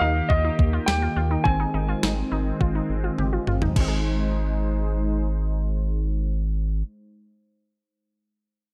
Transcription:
Already playing: D#3 A#3 G4
0.00 D#2 D#4 F5
0.29 D#2 F4 D#5, kick
0.44 D#4
0.59 D#2, kick
0.73 F4
0.86 D#2 G4 G5, snare
1.02 F4
1.16 D#2 F4
1.31 D#4
1.44 G#1 G#3 C4 G#5, kick
1.60 D#4
1.74 G#1 D#4
1.88 F4
2.03 G#1 D#4, snare
2.32 G#1 D#4
2.61 G#1 F4, kick
2.75 D#4
2.90 G#1
3.04 F4
3.18 G#1 G4, high tom
3.33 F4
3.47 G#1 F4, mid tom
3.62 D#4, floor tom
3.76 G#1 G#3 D#4 C5, kick, crash
3.80 C4 D#4
3.88 G#4

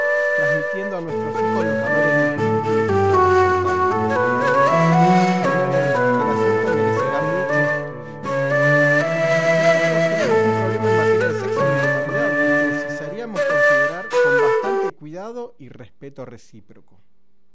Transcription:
Already playing: A4 B4 D5
1.09 A2 A4
1.34 A2 A4 A#4
1.39 A4
1.61 C#5
1.87 D3 D5
2.38 A2 A4
2.63 A2 A4
2.88 G2 G4
3.13 F#2 F#4
3.65 F#4
3.90 A2 A4
4.09 C#5
4.16 B2 B4
4.41 C#3 C#5
4.48 B4
4.55 C#3 C#5
4.67 E3 E5
4.74 D5
4.79 E5
4.92 F#3 F#5
5.44 C#3 C#5
5.71 C#5
5.94 B2 B4
6.14 B4
6.20 A2 A4
6.26 A4
6.35 A4
6.44 A4
6.50 A4
6.58 A4
6.66 B4
6.71 A2 A4
6.96 C#3 C#5
7.23 C#5
7.49 D3 D5
8.25 C#3 C#5
8.51 C#3 D5
8.62 D3
9.01 E3 E5
9.08 E5
9.16 E5
9.24 E5
9.32 E5
9.39 E5
9.45 E5
9.53 E5
9.62 E5
9.69 E5
9.77 E5
9.85 E5
9.93 E5
9.98 E5
10.06 E5
10.13 E5
10.22 B2
10.29 A2 A4
10.79 A2 A4
11.21 B4
11.30 A4
11.40 G4
11.49 A4
11.56 C#3 C#5
11.83 D5
12.08 C#3 D5
12.19 D3
13.36 D5
13.42 C#5
13.49 D5
14.12 B4
14.39 A4
14.63 G4

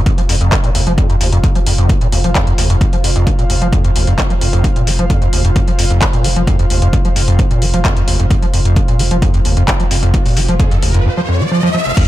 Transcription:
Already playing: F4 C5 F5
0.06 F2, kick, closed hi-hat
0.18 F1 F3, closed hi-hat
0.29 F1 F2, open hi-hat
0.41 F1 F2, closed hi-hat
0.52 G#2, kick, clap, closed hi-hat
0.64 F1 A#2, closed hi-hat
0.75 F1 D#2, open hi-hat
0.87 F1 F3, closed hi-hat
0.98 F2, kick, closed hi-hat
1.09 F1 F2, closed hi-hat
1.21 F1 D#2, open hi-hat
1.32 F1 F2, closed hi-hat
1.44 F2, kick, closed hi-hat
1.55 F1 F3, closed hi-hat
1.66 F1 F2, open hi-hat
1.78 F1 F2, closed hi-hat
1.89 G#2, kick, closed hi-hat
2.01 F1 A#2, closed hi-hat
2.12 F1 D#2, open hi-hat
2.24 F1 F3, closed hi-hat
2.35 F2, kick, clap, closed hi-hat
2.47 F1 F2, closed hi-hat
2.58 F1 D#2, open hi-hat
2.70 F1 F2, closed hi-hat
2.81 F2, kick, closed hi-hat
2.93 F1 F3, closed hi-hat
3.04 F1 F2, open hi-hat
3.16 F1 F2, closed hi-hat
3.27 G#2, kick, closed hi-hat
3.39 F1 A#2, closed hi-hat
3.50 F1 D#2, open hi-hat
3.61 F1 F3, closed hi-hat
3.73 F2, kick, closed hi-hat
3.84 F1 F2, closed hi-hat
3.95 F1 D#2, open hi-hat
4.07 F1 F2, closed hi-hat
4.18 F2, kick, clap, closed hi-hat
4.30 F1 F3, closed hi-hat
4.41 F1 F2, open hi-hat
4.53 F1 F2, closed hi-hat
4.64 G#2, kick, closed hi-hat
4.76 F1 A#2, closed hi-hat
4.87 F1 F3, open hi-hat
4.99 F1 F3, closed hi-hat
5.10 F2, kick, closed hi-hat
5.22 F1 F2, closed hi-hat
5.33 F1 D#2, open hi-hat
5.45 F1 F2, closed hi-hat
5.56 F2, kick, closed hi-hat
5.68 F1 F3, closed hi-hat
5.79 F1 F2, open hi-hat
5.90 F1 F2, closed hi-hat
6.02 G#2, kick, clap, closed hi-hat
6.13 F1 A#2, closed hi-hat
6.24 F1 F3, open hi-hat
6.36 F1 F3, closed hi-hat
6.47 F2, kick, closed hi-hat
6.59 F1 F2, closed hi-hat
6.70 F1 D#2, open hi-hat
6.82 F1 F2, closed hi-hat
6.93 F2, kick, closed hi-hat
7.05 F1 F3, closed hi-hat
7.16 F1 F2, open hi-hat
7.28 F1 F2, closed hi-hat
7.39 G#2, kick, closed hi-hat
7.51 F1 A#2, closed hi-hat
7.62 F1 F3, open hi-hat
7.73 F1 F3, closed hi-hat
7.85 F2, kick, clap, closed hi-hat
7.96 F1 F2, closed hi-hat
8.08 F1 D#2, open hi-hat
8.19 F1 F2, closed hi-hat
8.30 F2, kick, closed hi-hat, riser
8.42 F1 F3, closed hi-hat
8.53 F1 F2, open hi-hat
8.65 F1 F2, closed hi-hat
8.76 G#2, kick, closed hi-hat
8.88 F1 A#2, closed hi-hat
8.99 F1 F3, open hi-hat
9.11 F1 F3, closed hi-hat
9.22 F2, kick, closed hi-hat
9.34 F1 F2, closed hi-hat
9.45 F1 D#2, open hi-hat
9.57 F1 F2, closed hi-hat
9.68 F2, kick, clap, closed hi-hat
9.80 F1 F3, closed hi-hat
9.91 F1 F2, open hi-hat
10.03 F1 F2, closed hi-hat
10.14 G#2, kick, closed hi-hat
10.25 F1 A#2, open hi-hat
10.37 F1 F3, open hi-hat
10.48 F1 F3, closed hi-hat
10.60 F2, kick, closed hi-hat
10.71 F1 F2, closed hi-hat
10.82 F1 D#2, open hi-hat
10.94 F1 F2, closed hi-hat
11.06 F2
11.17 F3
11.29 F2
11.40 F3
11.51 F3
11.63 F3
11.74 F3
11.86 F1
11.97 F2, kick, closed hi-hat, crash, sub drop

